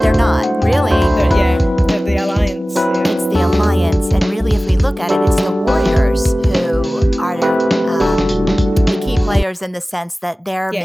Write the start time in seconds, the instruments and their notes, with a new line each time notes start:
Already playing: tine electric piano A3 D4 E4 F#4 C5
0.03 analog synth bass E2, kick, closed hi-hat
0.14 analog synth bass D2, kick, closed hi-hat, high tom
0.43 tine electric piano F#5, closed hi-hat
0.62 analog synth bass E2, tine electric piano G5, closed hi-hat, mid tom
0.73 tine electric piano A5, closed hi-hat, mid tom
0.90 analog synth bass D2, tine electric piano A3 D4 F#4 C5, mid tom
1.02 analog synth bass B1, tine electric piano B5, floor tom, open hi-hat
1.20 analog synth bass C2, closed hi-hat, floor tom
1.30 analog synth bass D2, tine electric piano F#3 C4 E4 B4, kick, closed hi-hat
1.60 kick, closed hi-hat
1.78 analog synth bass C2, kick, closed hi-hat
1.89 snare, closed hi-hat
2.07 analog synth bass D2
2.18 open hi-hat
2.36 analog synth bass D2, kick, closed hi-hat
2.47 closed hi-hat
2.76 tine electric piano F#3 C4 E4 B4, closed hi-hat
2.94 closed hi-hat
3.05 snare, closed hi-hat
3.34 analog synth bass E2, tine electric piano G3 D4 F#4 A4, open hi-hat
3.53 analog synth bass D2, snare, closed hi-hat
3.63 analog synth bass E2, closed hi-hat
3.92 kick, closed hi-hat
4.11 analog synth bass D2, kick, closed hi-hat
4.21 snare, closed hi-hat
4.40 analog synth bass B1
4.51 kick, open hi-hat
4.69 analog synth bass A1, kick, closed hi-hat
4.80 kick, closed hi-hat
5.09 tine electric piano G3 D4 F#4 A4, closed hi-hat
5.27 kick, closed hi-hat
5.38 snare, closed hi-hat
5.67 analog synth bass A1, tine electric piano A3 C4 G4 B4, open hi-hat
5.85 analog synth bass G1, snare, closed hi-hat
5.96 analog synth bass A1, analog synth pad C3 A3 E4 G4 B4, kick, closed hi-hat
6.25 kick, closed hi-hat
6.44 analog synth bass G1, kick, closed hi-hat
6.54 snare, closed hi-hat
6.73 analog synth bass A1
6.84 open hi-hat
7.02 analog synth bass A1, kick, closed hi-hat
7.13 closed hi-hat
7.42 tine electric piano A3 C4 G4 B4, closed hi-hat
7.60 closed hi-hat
7.71 snare, closed hi-hat
8.00 analog synth bass E1, analog synth pad D3 G3 F#4, tine electric piano G3 D4 F#4 A4, open hi-hat
8.18 analog synth bass F#1, snare, closed hi-hat
8.29 analog synth bass E1, closed hi-hat, tambourine
8.47 snare
8.58 kick, closed hi-hat, tambourine
8.76 analog synth bass A1, kick, closed hi-hat
8.87 snare, closed hi-hat, tambourine
9.06 analog synth bass G1
9.16 kick, open hi-hat
9.35 analog synth bass E1, kick, closed hi-hat